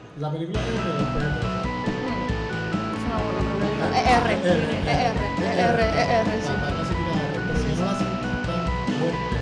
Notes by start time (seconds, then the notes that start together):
0.54 B1 B2 F#3 B3, kick, crash
0.76 B2 F#3 B3 E5, ride
0.99 B1 B2 F#3 B3, snare, ride
1.20 B1 B2 F#3 B3 F#5, ride
1.31 kick
1.42 B1 B2 F#3 B3 E5, kick, ride
1.63 B1 B2 F#3 B3 B4, kick, ride
1.84 B2 F#3 B3 A4, snare, ride
2.06 G#1 B2 F#3 B3 B4, ride
2.19 snare
2.28 A1 A2 E3 A4, kick, ride
2.32 A3
2.50 A1 A2 E3 F#4, ride
2.54 A3
2.72 A1 A2 E3 E4, snare, ride
2.76 A3
2.93 A1 A2 A3 C#4, ride
2.97 E3 A3
3.07 kick
3.18 A1 A2 E3 A3, kick, ride
3.40 A1 A2 E3 A3, kick, ride
3.60 C#2 A2 E3 A3, snare, ride
3.83 F#1 F#2 C#3 F#3, ride
3.96 snare
4.05 F#1 F#2 C#3 F#3, kick, crash
4.26 F#2 C#3 F#3, ride
4.48 F#1 F#2 C#3 F#3, snare, ride
4.71 F#1 F#2 C#3 F#3, ride
4.82 kick
4.94 F#1 F#2 C#3 F#3, kick, ride
5.16 F#1 F#2 C#3 F#3 A#4, kick, ride
5.20 B4
5.37 F#2 C#3 F#3 A4, snare, ride
5.60 F#1 F#2 C#3 F#3 F#4, ride
5.80 F#1 F#2 C#3 F#3 E4, kick, ride
6.00 F#2 C#3 A#4
6.04 F#1 F#3 B4, ride
6.23 F#1 F#2 C#3 F#3 A4, snare, ride
6.45 F#2 C#3 F#3 F#4, ride
6.49 F#1
6.58 kick
6.67 F#1 F#2 C#3 F#3, kick, ride
6.71 E4
6.83 snare
6.89 F#1 F#2 C#3 F#3 A#4, kick, ride
6.95 B4
7.11 A1 F#2 C#3 F#3, snare, ride
7.17 A4
7.34 A#1 F#2 C#3 F#3 F#4, ride
7.47 snare
7.55 B1 B2 F#3 B3, kick, crash
7.77 B2 F#3 B3 E5, ride
7.99 B1 B2 F#3 B3, snare, ride
8.20 B1 B2 F#3 B3 F#5, ride
8.33 kick
8.44 B1 B2 F#3 B3, kick, ride
8.48 E5
8.65 B1 B2 F#3 B3 B4, kick, ride
8.87 B2 F#3 B3, snare, ride
8.91 A4
9.09 B1 B2 F#3 B3 B4, ride
9.23 snare
9.32 A1 A2 E3 A3 A4, kick, ride